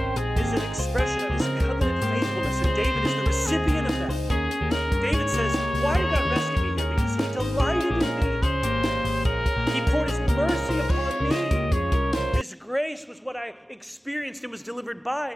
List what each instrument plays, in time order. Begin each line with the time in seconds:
Already playing: picked electric bass G#1, twelve-string acoustic guitar C4 D#4 G4, clean electric guitar C#4 A#4, trumpet C5
0.15 picked electric bass A#1, twelve-string acoustic guitar G#3 C4 D#4 G4, clean electric guitar C4 G#4, trumpet G#4, closed hi-hat
0.35 picked electric bass G#1, clean electric guitar A#3 G4, twelve-string acoustic guitar C4 D#4 G4, kick, closed hi-hat
0.57 twelve-string acoustic guitar G#3 C4 D#4 G4, clean electric guitar C4 G#4, snare, closed hi-hat
0.78 picked electric bass C#2, twelve-string acoustic guitar G#3 C4 G#4, clean electric guitar F4 C5, open hi-hat
0.98 twelve-string acoustic guitar C#3 F3 G#3 C4 G#4, clean electric guitar C4 G#4, trumpet G#4, kick, closed hi-hat
1.19 twelve-string acoustic guitar G#3 C4 G#4, closed hi-hat
1.30 picked electric bass C#2, clean electric guitar A#3 G4
1.39 twelve-string acoustic guitar C#3 F3 G#3 C4 G#4, picked electric bass C#3, clean electric guitar C4 G#4, trumpet A#4, snare, closed hi-hat
1.59 picked electric bass C#2, twelve-string acoustic guitar G#3 C4 G#4, clean electric guitar C#4 A#4, kick, closed hi-hat
1.81 picked electric bass F2, twelve-string acoustic guitar F3 G#3 C4 G#4, clean electric guitar C4 G#4, trumpet C5, kick, closed hi-hat
2.02 picked electric bass G#2, twelve-string acoustic guitar G#3 C4 G#4, clean electric guitar A#3 G4, closed hi-hat
2.22 twelve-string acoustic guitar C#3 F3 G#3 C4 G#4, clean electric guitar C4 G4, snare, closed hi-hat
2.43 picked electric bass C2, twelve-string acoustic guitar G#3 C4 G#4, open hi-hat
2.64 picked electric bass C#2, twelve-string acoustic guitar C#3 F3 G#3 C4 G#4, clean electric guitar C4 G#4, trumpet C5, kick, closed hi-hat
2.84 twelve-string acoustic guitar G#3 C4 G#4, kick, closed hi-hat
2.95 picked electric bass C#2, clean electric guitar A#3 G4
3.05 picked electric bass C#3, twelve-string acoustic guitar C#3 F3 G#3 C4 G#4, clean electric guitar C4 G#4, snare, closed hi-hat
3.26 picked electric bass C#2, twelve-string acoustic guitar G#3 C4 G#4, clean electric guitar C#4 A#4, kick, closed hi-hat
3.46 picked electric bass D#2, twelve-string acoustic guitar F3 G#3 C4 G#4, clean electric guitar C4 G#4, trumpet G#4, closed hi-hat
3.67 picked electric bass C#2, twelve-string acoustic guitar G#3 C4 G#4, clean electric guitar A#3 G4, kick, closed hi-hat
3.88 twelve-string acoustic guitar C#3 F3 G#3 C4 G#4, clean electric guitar C4 G#4, snare, closed hi-hat
4.08 picked electric bass C#2, twelve-string acoustic guitar G#3 C4 G#4, clean electric guitar D#4 C5, open hi-hat
4.29 picked electric bass D#2, twelve-string acoustic guitar D#3 A#3 C#4 G#4, clean electric guitar C#4 G#4, trumpet G#4, kick, closed hi-hat
4.49 twelve-string acoustic guitar G#4, closed hi-hat
4.61 picked electric bass D#2, clean electric guitar A#3 G4
4.70 picked electric bass D#2, twelve-string acoustic guitar D#3 A#3 C#4 G#4, clean electric guitar C#4 G#4, trumpet A#4, snare, closed hi-hat
4.91 picked electric bass G2, clean electric guitar C#4 A#4, twelve-string acoustic guitar G#4, kick, closed hi-hat
5.11 picked electric bass G#2, twelve-string acoustic guitar D#3 A#3 C#4 G#4, clean electric guitar C#4 G#4, trumpet C#5, kick, closed hi-hat
5.32 picked electric bass C#2, clean electric guitar A#3 G4, twelve-string acoustic guitar A#3 C#4 G#4, closed hi-hat
5.54 twelve-string acoustic guitar D#3 A#3 C#4 G#4, clean electric guitar A#3 G4, snare, closed hi-hat
5.73 picked electric bass C#2, twelve-string acoustic guitar C#4 G#4, open hi-hat
5.77 twelve-string acoustic guitar A#3
5.95 picked electric bass D#2, twelve-string acoustic guitar D#3 A#3 C#4 G#4, clean electric guitar C#4 G#4, trumpet C#5, kick, closed hi-hat
6.15 twelve-string acoustic guitar A#3 C#4 G#4, kick, closed hi-hat
6.25 picked electric bass D#2, clean electric guitar A#3 G4
6.36 picked electric bass D#3, twelve-string acoustic guitar D#3 A#3 C#4 G#4, clean electric guitar C#4 G#4, snare, closed hi-hat
6.55 picked electric bass F2, twelve-string acoustic guitar C#4 G#4, clean electric guitar C#4 A#4, kick, closed hi-hat
6.59 twelve-string acoustic guitar A#3
6.76 picked electric bass D#2, twelve-string acoustic guitar D#3 A#3 C#4 G#4, clean electric guitar C#4 G#4, trumpet A#4, closed hi-hat
6.97 picked electric bass G#2, clean electric guitar A#3 G4, twelve-string acoustic guitar A#3 C#4 G#4, kick, closed hi-hat
7.18 twelve-string acoustic guitar D#3 A#3 C#4 G#4, clean electric guitar C#4 G#4, snare, closed hi-hat
7.39 picked electric bass G#1, twelve-string acoustic guitar A#3 C#4 G#4, clean electric guitar D#4 C5, open hi-hat
7.60 picked electric bass A#1, twelve-string acoustic guitar A#2 F3 G#3 C#4 G#4, clean electric guitar C#4 G#4, trumpet G#4, kick, closed hi-hat
7.80 twelve-string acoustic guitar G#3 C#4 G#4, closed hi-hat
7.90 picked electric bass A#1, clean electric guitar A#3 G4
8.01 twelve-string acoustic guitar A#2 F3 G#3 C#4 G#4, picked electric bass A#2, clean electric guitar C#4 G#4, trumpet A#4, snare, closed hi-hat
8.22 picked electric bass A#1, clean electric guitar C#4 A#4, twelve-string acoustic guitar C#4 G#4, kick, closed hi-hat
8.26 twelve-string acoustic guitar G#3
8.42 picked electric bass C#2, twelve-string acoustic guitar F3 G#3 C#4 G#4, clean electric guitar C#4 G#4, trumpet C5, kick, closed hi-hat
8.63 picked electric bass G#1, twelve-string acoustic guitar G#3 C#4 G#4, clean electric guitar A#3 G4, closed hi-hat
8.83 twelve-string acoustic guitar A#2 F3 G#3 C#4 G#4, clean electric guitar A#3 G4, snare, closed hi-hat
9.03 picked electric bass G#1, twelve-string acoustic guitar G#3 C#4 G#4, open hi-hat
9.25 picked electric bass A#1, twelve-string acoustic guitar A#2 F3 G#3 C#4 G#4, clean electric guitar C#4 G#4, trumpet A#4, kick, closed hi-hat
9.45 twelve-string acoustic guitar G#3 C#4 G#4, kick, closed hi-hat
9.56 picked electric bass A#1, clean electric guitar A#3 G4
9.66 twelve-string acoustic guitar A#2 F3 G#3 C#4 G#4, picked electric bass A#2, clean electric guitar C#4 G#4, snare, closed hi-hat
9.86 picked electric bass C2, twelve-string acoustic guitar G#3 C#4 G#4, clean electric guitar C#4 A#4, kick, closed hi-hat
10.07 picked electric bass A#1, twelve-string acoustic guitar F3 G#3 C#4 G#4, clean electric guitar C#4 G#4, trumpet G#4, closed hi-hat
10.28 picked electric bass C#2, twelve-string acoustic guitar G#3 C#4 G#4, clean electric guitar A#3 G4, trumpet A#4, kick, closed hi-hat
10.48 twelve-string acoustic guitar A#2 F3 G#3 C#4 G#4, clean electric guitar C#4 G#4, snare, closed hi-hat
10.69 picked electric bass C2, twelve-string acoustic guitar G#3 C#4 G#4, clean electric guitar D#4 C5, open hi-hat
10.89 picked electric bass C#2, twelve-string acoustic guitar C#3 F3 G#3 C#4 F4, clean electric guitar F4 C#5, trumpet C#5, kick, crash
11.09 twelve-string acoustic guitar G#3 C#4 F4, closed hi-hat
11.20 picked electric bass C#2, clean electric guitar C#4 A#4
11.30 picked electric bass C#3, twelve-string acoustic guitar C#3 F3 G#3 C#4 F4, clean electric guitar C#4 G#4, trumpet D#5, snare, closed hi-hat
11.51 picked electric bass C#2, twelve-string acoustic guitar G#3 C#4 F4, clean electric guitar A#3 G4, kick, closed hi-hat
11.72 picked electric bass F2, twelve-string acoustic guitar F3 G#3 C#4 F4, clean electric guitar C#4 G#4, trumpet C#5, kick, closed hi-hat
11.92 picked electric bass C2, twelve-string acoustic guitar G#3 C#4 F4, clean electric guitar C#4 A#4, kick, closed hi-hat
12.13 twelve-string acoustic guitar C#3 F3 G#3 C#4 F4, clean electric guitar C#4 A#4, trumpet C5, snare, closed hi-hat
12.33 picked electric bass G#1, twelve-string acoustic guitar G#3 C#4 F4, clean electric guitar C4 G#4, kick, closed hi-hat